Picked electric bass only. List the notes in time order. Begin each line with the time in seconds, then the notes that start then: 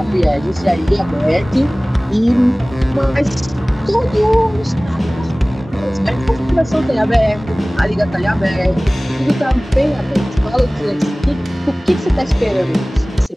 Already playing: C#2
0.23 D2
0.56 F2
0.88 F2
0.99 F2
1.21 E2
1.32 G1
1.53 A1
1.74 C2
1.95 C2
2.29 G2
2.61 C2
2.72 C3
2.94 C3
3.25 C2
3.68 D2
4.02 C2
4.33 F2
4.44 F2
4.66 E2
4.77 F2
4.87 E2
5.41 C2
5.74 G2
6.06 C2
6.17 C3
6.38 C3
6.72 C3
7.15 D2
7.47 F2
7.79 F2
7.90 F2
8.12 E2
8.22 F2
8.33 E2
8.87 C2
9.09 C3
9.19 C3
9.72 C2
10.16 C2
10.37 C2
10.58 D2
10.80 D3
10.91 D3
11.24 F2
11.88 F2
12.10 F2
12.31 C2
12.53 C3
12.64 C3
13.18 C2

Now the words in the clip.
uhum. free agency aí aberto. E, mas todo o cenário aberto, né? A confederação tem aberto, a liga está em aberto, tudo está bem aberto. Fala, que, o que, que você está esperando disso? O que, você